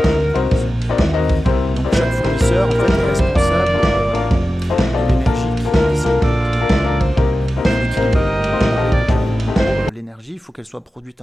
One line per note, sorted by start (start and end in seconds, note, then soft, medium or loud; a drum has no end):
0.00 0.31 D#3 medium
0.00 0.14 C4 medium
0.00 0.14 D#4 medium
0.00 0.14 F#4 medium
0.00 0.48 F#4 medium
0.00 0.14 A#4 medium
0.00 0.52 A#4 loud
0.00 0.14 D#5 medium
0.00 snare loud
0.04 0.30 D2 medium
0.04 kick loud
0.04 ride medium
0.34 0.49 C2 loud
0.34 0.62 C4 medium
0.34 0.62 D#4 medium
0.34 0.62 F#4 medium
0.34 0.62 A#4 medium
0.34 0.63 C5 loud
0.34 ride medium
0.51 0.92 A#1 medium
0.51 kick loud
0.51 snare soft
0.51 ride medium
0.81 ride medium
0.89 0.99 C4 loud
0.89 1.00 D#4 medium
0.89 1.00 F#4 medium
0.89 1.00 A#4 medium
0.89 1.00 D5 loud
0.98 1.39 D#2 medium
0.98 kick loud
0.98 snare loud
0.98 ride medium
1.13 1.34 C4 loud
1.13 1.34 D#4 medium
1.13 1.34 F#4 medium
1.13 1.35 A#4 medium
1.13 1.35 D#5 loud
1.29 kick medium
1.29 ride medium
1.45 1.86 C2 loud
1.45 2.20 C3 medium
1.45 1.70 C4 medium
1.45 1.71 E4 medium
1.45 1.71 G4 medium
1.45 1.71 A#4 medium
1.45 1.71 C5 loud
1.45 kick loud
1.45 ride medium
1.76 ride medium
1.84 2.02 C4 medium
1.84 2.03 E4 medium
1.84 2.03 G4 medium
1.84 2.03 A#4 medium
1.84 2.03 D5 medium
1.92 2.19 A#1 medium
1.92 2.40 E4 medium
1.92 2.40 G4 medium
1.92 2.37 C5 medium
1.92 kick medium
1.92 snare loud
1.92 ride medium
2.23 2.38 A1 medium
2.23 2.51 C4 medium
2.23 2.51 E4 medium
2.23 2.52 G4 medium
2.23 2.52 A#4 medium
2.23 2.52 C5 medium
2.23 snare soft
2.23 ride medium
2.40 2.81 A#1 loud
2.40 3.32 E4 medium
2.40 3.32 G4 medium
2.40 3.19 A#4 loud
2.40 kick loud
2.40 snare soft
2.40 ride medium
2.71 ride medium
2.78 2.89 C4 medium
2.78 2.89 E4 medium
2.78 2.89 G4 medium
2.78 2.89 A#4 medium
2.78 2.89 D5 medium
2.88 3.28 F#1 loud
2.88 kick loud
2.88 snare loud
2.88 ride medium
3.02 3.23 C4 medium
3.02 3.24 E4 medium
3.02 3.24 G4 medium
3.02 3.24 A#4 medium
3.02 3.24 D5 loud
3.19 3.35 C5 loud
3.19 kick loud
3.19 ride medium
3.34 3.76 F1 loud
3.34 3.60 A#3 medium
3.34 3.60 D4 medium
3.34 3.60 F4 medium
3.34 4.27 F4 medium
3.34 3.60 A#4 medium
3.34 4.27 A#4 medium
3.34 3.61 D5 medium
3.34 4.31 D5 loud
3.34 kick loud
3.34 ride medium
3.66 ride medium
3.74 3.92 A#3 medium
3.74 3.93 D4 medium
3.74 3.93 F4 medium
3.74 3.93 A#4 medium
3.74 3.93 D5 medium
3.83 4.09 G1 loud
3.83 kick loud
3.83 snare loud
3.83 ride medium
4.13 4.28 A1 medium
4.13 4.30 A#3 medium
4.13 4.30 D4 medium
4.13 4.31 F4 medium
4.13 4.31 A#4 medium
4.13 4.31 F5 loud
4.13 ride medium
4.30 4.71 F1 loud
4.30 kick loud
4.30 snare soft
4.30 ride medium
4.62 ride medium
4.70 4.80 C4 medium
4.70 4.80 D#4 medium
4.70 4.80 F4 medium
4.70 4.80 A4 medium
4.70 4.80 C5 loud
4.78 5.19 B1 loud
4.78 kick medium
4.78 snare loud
4.78 ride medium
4.93 5.14 C4 medium
4.93 5.14 D#4 medium
4.93 5.15 F4 medium
4.93 5.15 A4 medium
4.93 5.15 D5 loud
5.09 kick loud
5.09 ride medium
5.26 5.67 A#1 loud
5.26 6.01 A#2 medium
5.26 5.51 A#3 medium
5.26 5.51 D4 medium
5.26 5.51 F4 medium
5.26 5.51 A4 medium
5.26 5.52 A#4 loud
5.26 kick loud
5.26 ride medium
5.57 ride medium
5.65 5.83 A#3 medium
5.65 5.83 D4 medium
5.65 5.83 F4 medium
5.65 5.84 A4 medium
5.65 5.84 A#4 medium
5.74 6.00 D2 loud
5.74 6.66 D4 medium
5.74 6.22 F4 medium
5.74 6.19 A#4 medium
5.74 kick loud
5.74 snare loud
5.74 ride medium
6.04 6.19 C2 medium
6.04 6.32 A#3 medium
6.04 6.32 D4 medium
6.04 6.33 F4 medium
6.04 6.33 A4 medium
6.04 6.33 A#4 medium
6.04 snare soft
6.04 ride medium
6.22 6.63 A#1 loud
6.22 7.14 F4 medium
6.22 7.14 A4 medium
6.22 7.01 D5 loud
6.22 kick loud
6.22 snare soft
6.22 ride medium
6.53 ride medium
6.60 6.71 A#3 medium
6.60 6.71 D4 medium
6.60 6.71 F4 medium
6.60 6.71 A4 medium
6.60 6.71 A#4 medium
6.69 7.10 C#2 loud
6.69 kick medium
6.69 snare loud
6.69 ride medium
6.84 7.05 A#3 medium
6.84 7.05 D4 medium
6.84 7.06 F4 medium
6.84 7.06 A4 medium
6.84 7.06 A#4 medium
7.00 7.18 C5 medium
7.00 kick medium
7.00 ride medium
7.16 7.58 C2 loud
7.16 7.92 C3 medium
7.16 7.42 A#3 medium
7.16 7.42 C4 medium
7.16 7.43 D#4 medium
7.16 7.43 G4 medium
7.16 7.43 A#4 medium
7.16 kick loud
7.16 ride medium
7.48 ride medium
7.56 7.75 A#3 medium
7.56 7.75 C4 medium
7.56 7.75 D#4 medium
7.56 7.75 G4 medium
7.56 7.76 A#4 medium
7.65 7.91 A#1 medium
7.65 8.58 D#4 medium
7.65 8.14 G4 medium
7.65 8.10 C5 medium
7.65 kick medium
7.65 snare loud
7.65 ride medium
7.96 8.11 A1 loud
7.96 8.24 A#3 medium
7.96 8.24 C4 medium
7.96 8.24 D#4 medium
7.96 8.25 G4 medium
7.96 8.25 A#4 medium
7.96 ride medium
8.12 8.54 G1 medium
8.12 9.06 G4 medium
8.12 9.06 A#4 medium
8.12 8.92 D#5 loud
8.12 kick loud
8.12 ride medium
8.44 ride medium
8.52 8.62 A#3 medium
8.52 8.62 C4 medium
8.52 8.62 D#4 medium
8.52 8.63 G4 medium
8.52 8.63 C5 medium
8.60 9.02 A#1 loud
8.60 kick loud
8.60 snare loud
8.60 ride medium
8.76 8.97 A#3 medium
8.76 8.97 C4 medium
8.76 8.97 D#4 medium
8.76 8.97 G4 medium
8.76 8.98 A4 medium
8.92 9.09 D5 loud
8.92 kick loud
8.92 ride medium
9.08 9.49 A1 loud
9.08 9.84 A2 medium
9.08 9.34 A3 medium
9.08 9.34 C4 medium
9.08 9.34 D#4 medium
9.08 9.34 G4 medium
9.08 9.34 A4 medium
9.08 kick loud
9.08 ride medium
9.40 ride medium
9.47 9.66 A3 medium
9.47 9.66 C4 medium
9.47 9.66 D#4 medium
9.47 9.66 G4 medium
9.47 9.67 C5 medium
9.56 9.83 G1 loud
9.56 9.89 D#4 medium
9.56 9.89 G4 medium
9.56 9.89 C5 medium
9.56 kick medium
9.56 snare loud
9.56 ride medium